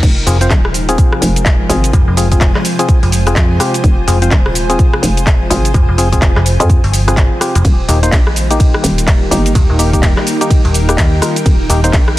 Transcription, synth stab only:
0.27 0.38 C4 medium
0.27 0.38 F4 medium
0.27 0.38 G#4 medium
0.41 0.52 C4 medium
0.41 0.52 F4 medium
0.41 0.52 C5 loud
0.89 1.67 C4 loud
0.89 1.67 F4 medium
0.89 1.67 G#4 loud
1.70 1.91 C4 medium
1.70 1.91 F4 medium
1.70 1.91 G#4 medium
2.17 2.28 C4 medium
2.17 2.28 F4 medium
2.17 2.28 G#4 medium
2.31 2.52 C4 medium
2.31 2.52 F4 medium
2.31 2.52 G#4 loud
2.79 2.99 C4 loud
2.79 2.99 F4 medium
2.79 2.99 G#4 loud
3.27 3.58 C4 medium
3.27 3.58 F4 medium
3.27 3.58 G#4 loud
3.60 3.75 C4 medium
3.60 3.75 F4 medium
3.60 3.75 G4 loud
4.08 4.19 C4 medium
4.08 4.18 F4 medium
4.08 4.19 G#4 medium
4.22 4.33 C4 medium
4.22 4.33 F4 medium
4.22 4.33 C5 loud
4.70 5.48 C4 loud
4.70 5.48 F4 medium
4.70 5.48 G#4 loud
5.50 5.72 C4 medium
5.50 5.72 F4 medium
5.50 5.72 G#4 medium
5.98 6.09 C4 medium
5.98 6.09 F4 medium
5.98 6.09 G#4 medium
6.12 6.33 C4 medium
6.12 6.33 F4 medium
6.12 6.33 G#4 loud
6.60 6.80 C4 loud
6.60 6.80 F4 medium
6.60 6.80 G#4 loud
7.08 7.39 C4 medium
7.08 7.39 F4 medium
7.08 7.39 G#4 loud
7.41 7.56 C4 medium
7.41 7.56 F4 medium
7.41 7.56 G4 loud
7.88 7.99 A#3 medium
7.88 7.99 D#4 medium
7.88 7.99 G4 medium
8.03 8.14 A#3 medium
8.03 8.14 D#4 medium
8.03 8.14 C5 loud
8.51 9.29 A#3 medium
8.51 9.29 D#4 medium
8.51 9.29 G4 loud
9.31 9.53 A#3 medium
9.31 9.53 D#4 medium
9.31 9.53 G4 loud
9.79 9.90 A#3 medium
9.79 9.90 D#4 medium
9.79 9.90 G4 medium
9.93 10.14 A#3 medium
9.93 10.14 D#4 medium
9.93 10.14 G4 loud
10.41 10.61 A#3 loud
10.41 10.61 D#4 medium
10.41 10.61 G4 loud
10.89 11.20 A#3 medium
10.89 11.20 D#4 medium
10.89 11.20 G4 medium
11.22 11.37 A#3 medium
11.22 11.37 D#4 medium
11.22 11.37 F4 loud
11.69 11.80 A#3 medium
11.69 11.80 D#4 medium
11.69 11.80 G4 medium
11.84 11.95 A#3 medium
11.84 11.95 D#4 medium
11.84 11.95 C5 loud

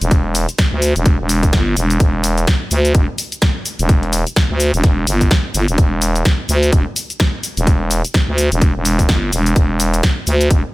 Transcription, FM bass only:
0.01 0.46 E1 medium
0.72 0.94 D2 loud
0.96 1.17 E1 loud
1.20 1.51 E1 loud
1.53 1.75 G1 loud
1.76 1.99 E1 loud
2.00 2.46 E1 loud
2.71 2.93 D2 loud
2.95 3.06 E1 loud
3.79 4.24 E1 medium
4.50 4.72 D2 medium
4.74 4.82 E1 loud
4.84 5.06 E1 medium
5.07 5.29 G1 medium
5.54 5.66 G1 loud
5.68 5.76 E1 medium
5.78 6.24 E1 medium
6.49 6.71 D2 loud
6.72 6.84 E1 medium
7.57 8.02 E1 loud
8.28 8.50 D2 medium
8.52 8.73 E1 loud
8.75 9.07 E1 medium
9.09 9.31 G1 loud
9.32 9.54 E1 loud
9.56 10.02 E1 loud
10.27 10.49 D2 loud
10.50 10.62 E1 medium

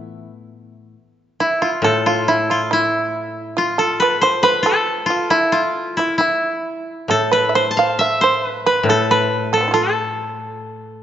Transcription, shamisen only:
1.40 1.61 E4 medium
1.62 1.83 F4 medium
1.84 2.05 A4 medium
2.07 2.27 F4 medium
2.29 2.49 E4 medium
2.50 2.70 F4 medium
2.71 3.32 E4 medium
3.57 3.77 F4 medium
3.78 3.98 A4 medium
4.02 4.21 B4 medium
4.23 4.42 C5 medium
4.44 4.63 B4 medium
4.66 5.06 A4 medium
5.10 5.30 F4 medium
5.31 5.52 E4 medium
5.53 5.95 F4 medium
5.99 6.19 E4 medium
6.21 6.84 E4 medium
7.10 7.31 A4 medium
7.32 7.48 B4 medium
7.49 7.55 E5 soft
7.55 7.76 C5 medium
7.79 7.99 F5 medium
8.01 8.21 E5 medium
8.24 8.63 C5 medium
8.66 8.86 B4 medium
8.89 9.08 A4 medium
9.11 9.50 B4 medium
9.53 9.67 F3 soft
9.53 9.62 A4 medium
9.58 9.60 A3 soft
9.58 9.73 B3 soft
9.63 9.73 C4 soft
9.68 9.71 E4 soft
9.68 9.84 F4 soft
9.74 10.34 A4 medium

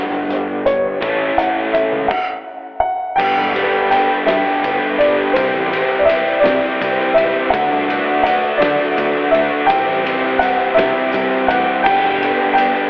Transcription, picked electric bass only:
0.11 0.25 G1 medium
0.29 0.86 G1 medium
1.02 1.30 A1 medium
1.92 2.06 C#2 medium
3.20 3.33 G1 loud
3.37 3.65 E1 medium
4.27 4.41 G2 medium
4.64 4.78 G1 medium
4.99 5.13 G1 medium
5.37 5.50 C2 loud
5.54 5.82 A1 medium
6.44 6.58 C3 medium
6.82 6.95 C2 medium
7.18 7.31 C#2 medium
7.53 7.67 D2 loud
7.72 7.99 C2 medium
8.61 8.75 D3 medium
8.98 9.12 D2 medium
9.34 9.48 D2 medium
9.70 9.84 C2 loud
9.87 10.16 A1 medium
10.78 10.92 C3 medium
11.14 11.28 C2 medium
11.49 11.63 A1 medium
11.86 12.00 G1 loud
12.04 12.32 E1 medium

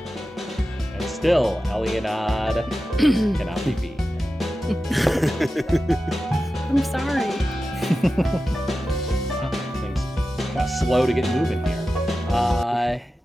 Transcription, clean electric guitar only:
0.00 0.16 F#4 medium
0.00 0.16 A4 medium
0.16 0.57 F#4 soft
0.16 0.56 B4 medium
0.59 0.80 C4 medium
0.59 0.80 F#4 medium
0.80 1.02 C4 medium
0.80 1.01 E4 medium
1.01 1.23 E4 medium
1.01 1.23 G4 medium
1.23 1.44 D4 soft
1.23 1.44 F#4 medium
1.44 1.65 E4 medium
1.44 1.65 G4 medium
1.65 1.86 G4 medium
1.65 1.86 B4 medium
1.86 2.07 C4 medium
1.86 2.06 E4 medium
2.07 2.29 D4 medium
2.07 2.28 F#4 medium
2.29 2.49 C4 medium
2.29 2.49 F#4 medium
2.50 2.72 C4 medium
2.50 2.71 E4 medium
2.71 2.93 E4 medium
2.71 2.92 G4 medium
2.92 3.14 D4 medium
2.92 3.13 F#4 medium
3.14 3.34 E4 medium
3.14 3.34 G4 medium
3.35 3.56 G4 medium
3.35 3.56 B4 medium
3.56 3.97 G4 medium
3.56 3.96 C5 medium
3.99 4.21 B3 medium
3.99 4.20 F#4 medium
4.20 4.42 C#4 medium
4.20 4.41 E4 medium
4.41 4.63 E4 medium
4.41 4.62 G#4 medium
4.62 4.85 D#4 medium
4.62 4.84 F#4 medium
4.85 5.06 E4 medium
4.85 5.05 G#4 medium
5.05 5.27 G#4 medium
5.05 5.27 B4 medium
5.27 5.48 B3 medium
5.27 5.48 E4 medium
5.48 5.70 D#4 medium
5.48 5.68 F#4 medium
5.70 5.91 B3 medium
5.70 5.90 F#4 medium
5.91 6.12 E4 medium
5.91 6.12 G#4 medium
6.12 6.34 G#4 medium
6.12 6.33 B4 medium
6.33 6.55 F#4 medium
6.33 6.54 A4 medium
6.54 6.76 G#4 medium
6.54 6.75 B4 medium
6.76 6.97 A4 medium
6.76 6.97 C#5 medium
6.97 7.38 G#4 medium
6.97 7.37 B4 medium
7.39 7.61 C4 medium
7.39 7.60 F#4 medium
7.61 7.83 C4 medium
7.61 7.82 E4 medium
7.82 8.04 E4 medium
7.82 8.03 G4 medium
8.04 8.25 D4 medium
8.04 8.24 F#4 medium
8.25 8.46 E4 medium
8.25 8.46 G4 medium
8.46 8.68 G4 medium
8.46 8.68 B4 medium
8.68 8.90 C4 medium
8.68 8.89 E4 medium
8.89 9.11 D4 medium
8.89 9.09 F#4 medium
9.10 9.31 C4 medium
9.10 9.31 F#4 medium
9.31 9.53 C4 medium
9.31 9.53 E4 medium
9.53 9.75 E4 medium
9.53 9.74 G4 medium
9.75 9.96 D4 medium
9.75 9.95 F#4 medium
9.96 10.16 E4 medium
9.96 10.16 G4 medium
10.17 10.38 G4 medium
10.17 10.38 B4 medium
10.38 10.79 G4 medium
10.38 10.78 C5 medium
10.81 11.02 B3 medium
10.81 11.02 F#4 medium
11.02 11.23 C#4 medium
11.02 11.22 E4 medium
11.22 11.45 E4 medium
11.22 11.44 G#4 medium
11.44 11.65 D#4 soft
11.44 11.66 F#4 medium
11.66 11.87 E4 medium
11.66 11.86 G#4 medium
11.87 12.08 G#4 medium
11.87 12.07 B4 medium
12.08 12.29 B3 medium
12.08 12.29 E4 medium
12.29 12.51 D#4 medium
12.29 12.50 F#4 medium
12.51 12.63 B3 medium
12.51 12.63 F#4 medium

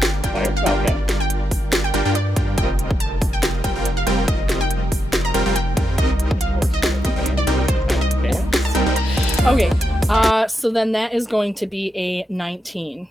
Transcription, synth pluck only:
0.00 0.16 G5 loud
0.24 0.48 G5 medium
0.57 0.80 F5 medium
0.88 1.11 D5 medium
1.20 1.44 G5 loud
1.84 2.08 G5 loud
2.15 2.48 D5 loud
2.58 2.90 G5 loud
3.00 3.24 A5 medium
3.33 3.57 G5 loud
3.64 3.88 G5 medium
3.97 4.20 F5 medium
4.28 4.52 D#5 loud
4.61 4.84 G5 loud
5.25 5.48 A#5 loud
5.56 5.88 G5 loud
5.98 6.31 D#5 loud
6.41 6.65 F5 medium
6.74 6.97 D#5 loud
7.05 7.29 D#5 medium
7.37 7.61 D5 medium
7.68 7.92 C5 loud
8.01 8.25 D#5 loud
8.65 8.89 A5 loud
8.96 9.29 A#5 loud
9.39 9.71 F5 loud
9.81 10.05 G5 loud
10.14 10.31 F5 loud

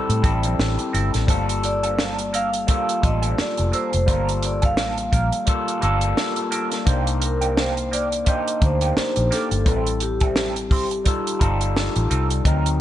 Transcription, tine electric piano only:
0.00 0.22 G3 medium
0.00 0.23 C4 medium
0.00 0.24 E4 medium
0.00 0.25 A4 medium
0.22 0.90 G3 medium
0.22 0.90 C4 medium
0.22 0.91 E4 medium
0.22 0.91 A4 medium
1.27 2.19 G3 medium
1.27 1.36 A3 medium
1.27 2.20 F4 medium
1.27 2.20 A4 medium
1.34 2.22 A#3 medium
2.67 2.92 G3 medium
2.67 2.92 A#3 medium
2.67 2.93 F4 medium
2.67 2.93 A4 medium
3.02 3.69 G3 medium
3.02 3.70 A#3 medium
3.02 3.71 F4 medium
3.02 3.71 A4 medium
4.06 4.98 G3 medium
4.06 4.99 A#3 medium
4.06 4.99 F4 medium
4.06 5.00 A4 medium
5.46 5.71 G3 medium
5.46 5.71 A#3 medium
5.46 5.72 F4 medium
5.46 5.72 A4 medium
5.80 6.48 G3 medium
5.80 6.49 A#3 medium
5.80 6.49 F4 medium
5.80 6.50 A4 medium
6.85 7.77 A#3 medium
6.85 7.78 D4 medium
6.85 7.78 D#4 medium
6.85 7.79 C5 medium
8.25 8.50 A#3 medium
8.25 8.51 D4 medium
8.25 8.51 D#4 medium
8.25 8.52 C5 medium
8.60 9.28 A#3 medium
8.60 9.28 D4 medium
8.60 9.29 D#4 medium
8.60 9.29 G4 medium
9.65 10.57 G3 medium
9.65 10.57 C4 medium
9.65 10.58 E4 medium
9.65 10.58 A4 medium
11.04 11.29 G3 medium
11.04 11.30 D#4 medium
11.04 11.31 F4 medium
11.04 11.31 A4 medium
11.39 12.07 G3 medium
11.39 12.07 D#4 medium
11.39 12.08 F4 medium
11.39 12.08 A4 medium
12.44 12.81 F#3 medium
12.44 12.81 C4 medium
12.44 12.81 D#4 medium
12.44 12.81 A#4 medium

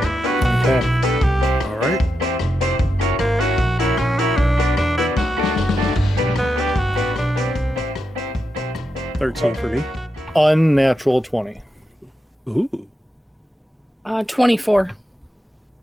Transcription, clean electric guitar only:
0.03 muted clean electric guitar stroke soft
0.24 0.37 D4 loud
0.24 0.37 G4 medium
0.24 0.38 B4 loud
0.63 0.76 D4 medium
0.63 0.77 G4 medium
0.63 0.77 B4 loud
1.03 1.16 D4 medium
1.03 1.16 G4 medium
1.03 1.17 B4 loud
1.43 1.56 E4 medium
1.43 1.56 G4 loud
1.43 1.57 C5 medium
1.61 muted clean electric guitar stroke soft
1.81 1.95 E4 medium
1.81 1.95 G4 loud
1.81 1.96 C5 loud
2.21 2.35 E4 medium
2.21 2.35 G4 medium
2.21 2.35 C5 loud
2.61 2.74 E4 medium
2.61 2.75 G4 medium
2.61 2.75 C5 loud
3.01 3.14 E4 medium
3.01 3.14 A#4 medium
3.01 3.15 C#5 loud
3.19 muted clean electric guitar stroke soft
3.39 3.53 E4 medium
3.39 3.54 A#4 loud
3.39 3.54 C#5 loud
3.80 3.93 E4 loud
3.80 3.94 A#4 loud
3.80 3.94 C#5 loud
4.19 4.32 E4 medium
4.19 4.33 A#4 medium
4.19 4.34 C#5 medium
4.58 4.72 F#4 medium
4.58 4.73 B4 medium
4.58 4.73 D5 medium
4.77 muted clean electric guitar stroke soft
4.98 5.12 F#4 medium
4.98 5.12 B4 medium
4.98 5.13 D5 loud
5.37 5.51 F#4 medium
5.37 5.52 A4 loud
5.37 5.52 D5 loud
5.56 muted clean electric guitar stroke soft
5.77 5.91 F#4 medium
5.77 5.91 A4 loud
5.77 5.92 D5 medium
6.17 6.31 G4 medium
6.17 6.32 B4 medium
6.17 6.32 D5 medium
6.35 muted clean electric guitar stroke soft
6.56 6.70 G4 medium
6.56 6.71 B4 loud
6.56 6.71 D5 loud
6.96 7.10 G4 medium
6.96 7.11 B4 loud
6.96 7.11 D5 loud
7.36 7.50 G4 medium
7.36 7.51 B4 medium
7.36 7.51 D5 medium
7.76 7.90 E4 medium
7.76 7.90 G4 medium
7.76 7.91 C5 medium
7.95 muted clean electric guitar stroke soft
8.16 8.30 E4 medium
8.16 8.30 G4 medium
8.16 8.31 C5 medium
8.55 8.69 E4 medium
8.55 8.70 G4 medium
8.55 8.70 C5 loud
8.96 9.10 E4 medium
8.96 9.10 G4 medium
8.96 9.11 C5 medium
9.36 9.50 E4 medium
9.36 9.50 A#4 medium
9.36 9.51 C#5 medium
9.54 muted clean electric guitar stroke soft
9.76 9.89 E4 medium
9.76 9.90 A#4 loud
9.76 9.90 C#5 loud
10.16 10.29 E4 medium
10.16 10.30 A#4 loud
10.16 10.30 C#5 loud
10.55 10.69 E4 medium
10.55 10.70 A#4 medium
10.55 10.70 C#5 loud
10.96 11.10 F#4 medium
10.96 11.10 B4 medium
10.96 11.10 D5 medium
11.14 muted clean electric guitar stroke soft
11.35 11.49 F#4 medium
11.35 11.49 B4 loud
11.35 11.50 D5 medium
11.76 11.89 F#4 loud
11.76 11.90 B4 loud
11.76 11.90 D5 loud
12.16 12.29 F#4 medium
12.16 12.30 B4 medium
12.16 12.30 D5 loud

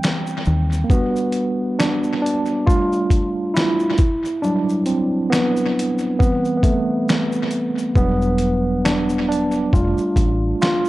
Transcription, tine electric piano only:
0.00 0.42 E3 medium
0.00 0.43 G3 soft
0.00 0.43 C4 medium
0.00 0.42 G5 medium
0.84 0.90 A#3 medium
0.90 2.19 G3 medium
0.90 1.74 B3 medium
0.90 1.77 D4 medium
0.90 2.19 F#4 medium
1.79 2.19 D4 medium
2.22 2.42 D4 medium
2.66 3.95 G3 medium
2.66 3.96 A3 soft
2.66 3.96 D4 medium
2.66 3.57 F4 loud
3.54 4.45 E4 medium
4.42 6.16 F#3 medium
4.42 6.16 G3 medium
4.42 4.44 D4 medium
4.42 6.16 D4 medium
4.86 5.27 C4 medium
5.30 6.15 B3 medium
6.19 6.80 E3 medium
6.19 6.81 G3 soft
6.19 6.56 B3 medium
6.19 6.81 C4 medium
6.57 6.63 B3 medium
6.63 7.47 A3 medium
7.96 8.57 F#3 medium
7.96 8.57 G3 medium
7.96 8.87 B3 medium
7.96 8.57 D4 medium
8.85 9.25 D4 medium
9.29 9.73 D4 medium
9.73 10.89 G3 medium
9.73 10.89 A3 soft
9.73 10.89 D4 medium
9.73 10.60 F4 medium
10.62 10.81 F4 loud

